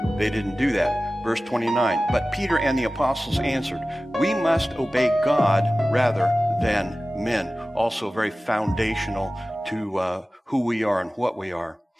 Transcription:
Already playing: grand piano F#5
0.01 808-style bass G#1, fm electric piano G#3 F#4
0.05 fm electric piano A#4 B4
0.85 grand piano G#5
1.67 grand piano A#5
1.91 grand piano G#5
2.08 808-style bass G#1, grand piano F#5
2.50 grand piano A#5
3.30 808-style bass D#1, fm electric piano D#3 C#4
3.34 fm electric piano F4 F5
3.40 fm electric piano F#4
4.14 grand piano C#5
4.56 808-style bass D#1
4.97 grand piano D#5
5.38 808-style bass A2, grand piano F5
5.78 fm electric piano D3 C4 F#4 D5, grand piano E5
6.20 grand piano F5
6.58 808-style bass F1, fm electric piano F3 B3
6.62 fm electric piano G#4 D#5
8.67 808-style bass G#1, fm electric piano A#5
8.91 fm electric piano G#5
9.08 fm electric piano F5
9.49 fm electric piano D#5

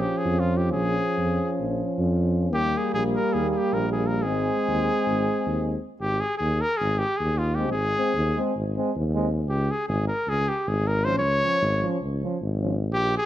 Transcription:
Already playing: trombone F3, euphonium C#4
0.00 trumpet G4
0.18 trumpet G#4
0.25 tuba F2
0.40 trumpet F4
0.57 trumpet G4
0.73 tuba A#1, trumpet G#4
1.17 tuba F2
1.60 tuba A#1
1.98 tuba F2
2.51 tuba D#2, trombone G3, euphonium A#3, trumpet G4
2.77 trumpet G#4
2.93 tuba A#1, trumpet G#4
3.16 trumpet A#4
3.33 tuba D#2, trumpet G#4
3.50 trumpet G#4
3.58 trumpet G4
3.73 tuba A#1, trumpet A#4
3.92 trumpet G#4
4.07 trumpet A#4
4.22 trombone G#3, euphonium C4, trumpet G#4
4.27 tuba G#1
4.67 tuba D#2
5.06 tuba G#1
5.46 tuba D#2
6.00 tuba G#1, trumpet G4
6.20 trumpet G#4
6.38 tuba D#2, trumpet G#4
6.61 trumpet A#4
6.77 tuba G#1, trumpet G#4
6.99 trumpet G4
7.17 tuba D#2, trumpet G#4
7.38 trumpet F4
7.55 trombone G#3, euphonium C4, trumpet G4
7.72 tuba G#1, trumpet G#4
7.98 trombone G#3, euphonium C4
8.14 tuba D#2
8.36 trombone G#3, euphonium C4
8.55 tuba G#1
8.77 trombone G#3, euphonium C4
8.96 tuba D#2
9.15 trombone G#3, euphonium C4
9.47 tuba C#2, trumpet G4
9.71 trumpet G#4
9.88 tuba G#1, trumpet G#4
10.08 trumpet A#4
10.27 tuba C#2, trumpet G#4
10.49 trumpet G4
10.67 tuba G#1, trumpet G#4
10.87 trumpet A#4
11.05 trombone F3, euphonium C#4, trumpet C5
11.19 tuba C#2, trumpet C#5
11.42 trombone F3, euphonium C#4
11.61 tuba G#1
11.81 trombone F3, euphonium C#4
12.01 tuba C#2
12.22 trombone F3, euphonium C#4
12.42 tuba G#1
12.60 trombone F3, euphonium C#4
12.93 tuba A#1, trumpet G4
13.17 trumpet G#4

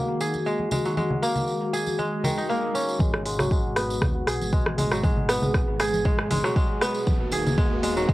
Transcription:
Already playing: analog synth pad D#3 A#3 F#4, kora F#3 G#3 A#3
0.21 kora G#4, tambourine
0.34 tambourine, high conga
0.46 kora G#3, tambourine
0.59 high conga
0.71 kora G#3, tambourine, high conga, low conga
0.85 kora F#3, tambourine
0.97 analog synth pad G#3, kora G#3, tambourine, high conga
1.10 low conga
1.22 kora A#3, tambourine
1.35 tambourine, low conga
1.48 tambourine
1.73 kora G#4, tambourine
1.86 tambourine, high conga
1.99 kora G#3, tambourine, swell, high conga
2.24 kora D#3, tambourine, high conga, low conga
2.37 kora D#4, tambourine
2.49 kora A#3, tambourine
2.75 kora C#4, tambourine
2.89 tambourine
2.99 detuned saw bass G#1, analog synth pad B2 G#3 F#4, kora G#3, kick, mid tom, tambourine, riser, high conga
3.14 cross-stick
3.25 kora G#3, open hi-hat, tambourine
3.39 kora F#3, cross-stick, tambourine, low conga
3.51 kora G#3, kick, mid tom, tambourine
3.76 kora B3, cross-stick, mid tom, open hi-hat, tambourine
3.90 tambourine
4.02 detuned saw bass D#2, kick, cross-stick, tambourine, low conga
4.27 detuned saw bass B1, kora G#4, cross-stick, open hi-hat, tambourine
4.41 detuned saw bass G#1, tambourine, high conga
4.53 kora G#3, kick, mid tom, tambourine
4.66 cross-stick, high conga
4.78 kora G#3, mid tom, open hi-hat, tambourine, high conga, low conga
4.91 detuned saw bass G#1, kora F#3, cross-stick, tambourine
5.03 detuned saw bass G#1, kora G#3, analog synth pad G#4, kick, mid tom, tambourine, high conga
5.17 low conga
5.29 kora B3, cross-stick, open hi-hat, tambourine
5.42 detuned saw bass G#1, tambourine, low conga
5.54 kick, cross-stick, mid tom, tambourine
5.80 kora G#4, cross-stick, mid tom, open hi-hat, tambourine
5.93 tambourine, high conga
6.05 kora G#3, kick, mid tom, tambourine, high conga
6.19 cross-stick
6.31 kora G#3, open hi-hat, tambourine, high conga, low conga
6.44 kora F#3, cross-stick, mid tom, tambourine
6.56 kora G#3, kick, mid tom, tambourine
6.81 kora B3, cross-stick, open hi-hat, tambourine
6.95 tambourine
7.07 detuned saw bass D#1, analog synth pad D#3 A#3 F#4, kick, mid tom, tambourine, high conga
7.32 kora G#4, open hi-hat, mid tom, tambourine
7.46 tambourine, low conga
7.58 kora G#3, kick, mid tom, tambourine
7.83 kora G#3, mid tom, open hi-hat, tambourine
7.97 kora F#3, tambourine
8.08 detuned saw bass A#1, kora G#3, kick, mid tom, tambourine, low conga

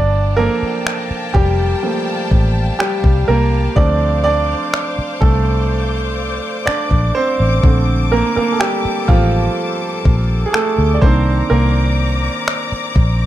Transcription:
Already playing: fingered electric bass G1, grand piano D4 D5, string section F5 G5 A5
0.37 grand piano F3 A#3 A4 A#4
0.63 muted fingered electric bass stroke
0.87 finger snap
1.11 muted fingered electric bass stroke
1.34 fingered electric bass F1, grand piano G3 G4, kick
1.83 grand piano F3 A3 A#3
2.31 fingered electric bass A1, kick
2.79 grand piano G3 G4, finger snap
3.04 fingered electric bass C2, kick
3.28 fingered electric bass C2, grand piano A#3 A#4
3.76 fingered electric bass D2, grand piano F3 A3 C4 D4 D5, string section C5 D6, kick
4.24 grand piano D4 D5
4.74 finger snap
4.99 muted fingered electric bass stroke
5.21 fingered electric bass C2, grand piano A3 A4, kick
6.66 grand piano D4 D5, finger snap, muted fingered electric bass stroke
6.91 fingered electric bass A#1, kick
7.15 grand piano C4 C5
7.40 fingered electric bass A1
7.64 fingered electric bass A#1, grand piano D3 A3 C4, string section A4 A5, kick
8.12 grand piano A#3 A#4
8.36 grand piano A#3 A#4, muted fingered electric bass stroke
8.52 grand piano A4
8.60 grand piano G3 G4, finger snap
8.85 muted fingered electric bass stroke
9.08 fingered electric bass A1, grand piano F3 F4, kick
10.05 fingered electric bass A#1, kick
10.46 grand piano G#4
10.53 grand piano A3 A4, finger snap
10.78 fingered electric bass D2
10.94 grand piano D5
11.02 fingered electric bass C2, grand piano D#3 A#3 C4 D4 C5, string section D5 A#5 D6, kick
11.50 fingered electric bass C2, grand piano A#3 A#4
12.48 finger snap
12.72 muted fingered electric bass stroke
12.96 fingered electric bass A#1, kick

